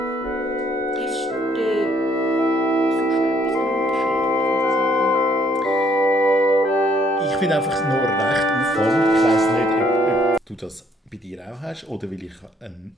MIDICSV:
0, 0, Header, 1, 6, 480
1, 0, Start_track
1, 0, Key_signature, 1, "major"
1, 0, Tempo, 1073345
1, 586, Time_signature, 4, 2, 24, 8
1, 1068, Tempo, 1171875
1, 1548, Tempo, 1065719
1, 2028, Tempo, 1015228
1, 2988, Tempo, 1043478
1, 4699, End_track
2, 0, Start_track
2, 0, Title_t, "Flute"
2, 0, Program_c, 0, 73
2, 105, Note_on_c, 0, 78, 46
2, 586, Note_on_c, 0, 76, 48
2, 593, Note_off_c, 0, 78, 0
2, 1067, Note_on_c, 0, 79, 53
2, 1073, Note_off_c, 0, 76, 0
2, 2510, Note_off_c, 0, 79, 0
2, 2513, Note_on_c, 0, 79, 53
2, 2857, Note_off_c, 0, 79, 0
2, 2989, Note_on_c, 0, 81, 58
2, 3230, Note_on_c, 0, 79, 64
2, 3237, Note_off_c, 0, 81, 0
2, 3946, Note_off_c, 0, 79, 0
2, 3949, Note_on_c, 0, 79, 66
2, 4699, Note_off_c, 0, 79, 0
2, 4699, End_track
3, 0, Start_track
3, 0, Title_t, "Oboe"
3, 0, Program_c, 1, 68
3, 0, Note_on_c, 1, 71, 62
3, 325, Note_off_c, 1, 71, 0
3, 577, Note_on_c, 1, 76, 68
3, 1528, Note_off_c, 1, 76, 0
3, 1543, Note_on_c, 1, 84, 88
3, 2510, Note_on_c, 1, 83, 80
3, 2517, Note_off_c, 1, 84, 0
3, 2983, Note_off_c, 1, 83, 0
3, 2985, Note_on_c, 1, 79, 72
3, 3336, Note_off_c, 1, 79, 0
3, 3464, Note_on_c, 1, 74, 79
3, 3949, Note_on_c, 1, 76, 85
3, 3956, Note_off_c, 1, 74, 0
3, 4438, Note_on_c, 1, 77, 82
3, 4444, Note_off_c, 1, 76, 0
3, 4699, Note_off_c, 1, 77, 0
3, 4699, End_track
4, 0, Start_track
4, 0, Title_t, "Clarinet"
4, 0, Program_c, 2, 71
4, 0, Note_on_c, 2, 69, 55
4, 111, Note_on_c, 2, 71, 54
4, 117, Note_off_c, 2, 69, 0
4, 588, Note_off_c, 2, 71, 0
4, 590, Note_on_c, 2, 72, 55
4, 828, Note_on_c, 2, 74, 49
4, 835, Note_off_c, 2, 72, 0
4, 1070, Note_on_c, 2, 76, 52
4, 1076, Note_off_c, 2, 74, 0
4, 1548, Note_off_c, 2, 76, 0
4, 1551, Note_on_c, 2, 76, 52
4, 2020, Note_off_c, 2, 76, 0
4, 2027, Note_on_c, 2, 78, 60
4, 2275, Note_on_c, 2, 76, 58
4, 2282, Note_off_c, 2, 78, 0
4, 2429, Note_off_c, 2, 76, 0
4, 2512, Note_on_c, 2, 74, 62
4, 2730, Note_off_c, 2, 74, 0
4, 2745, Note_on_c, 2, 74, 62
4, 3466, Note_on_c, 2, 71, 65
4, 3473, Note_off_c, 2, 74, 0
4, 3706, Note_off_c, 2, 71, 0
4, 3708, Note_on_c, 2, 71, 70
4, 3948, Note_off_c, 2, 71, 0
4, 3955, Note_on_c, 2, 71, 74
4, 4194, Note_on_c, 2, 72, 66
4, 4201, Note_off_c, 2, 71, 0
4, 4430, Note_off_c, 2, 72, 0
4, 4433, Note_on_c, 2, 74, 69
4, 4699, Note_off_c, 2, 74, 0
4, 4699, End_track
5, 0, Start_track
5, 0, Title_t, "French horn"
5, 0, Program_c, 3, 60
5, 0, Note_on_c, 3, 59, 65
5, 326, Note_off_c, 3, 59, 0
5, 583, Note_on_c, 3, 64, 85
5, 1548, Note_on_c, 3, 72, 92
5, 1555, Note_off_c, 3, 64, 0
5, 2508, Note_off_c, 3, 72, 0
5, 2511, Note_on_c, 3, 71, 91
5, 2984, Note_on_c, 3, 67, 86
5, 2991, Note_off_c, 3, 71, 0
5, 3342, Note_off_c, 3, 67, 0
5, 3466, Note_on_c, 3, 62, 84
5, 3934, Note_off_c, 3, 62, 0
5, 3949, Note_on_c, 3, 64, 98
5, 4430, Note_on_c, 3, 65, 94
5, 4437, Note_off_c, 3, 64, 0
5, 4699, Note_off_c, 3, 65, 0
5, 4699, End_track
6, 0, Start_track
6, 0, Title_t, "Bassoon"
6, 0, Program_c, 4, 70
6, 104, Note_on_c, 4, 38, 51
6, 585, Note_on_c, 4, 36, 56
6, 592, Note_off_c, 4, 38, 0
6, 2509, Note_off_c, 4, 36, 0
6, 2512, Note_on_c, 4, 43, 61
6, 3810, Note_off_c, 4, 43, 0
6, 3951, Note_on_c, 4, 45, 67
6, 4435, Note_on_c, 4, 47, 73
6, 4442, Note_off_c, 4, 45, 0
6, 4699, Note_off_c, 4, 47, 0
6, 4699, End_track
0, 0, End_of_file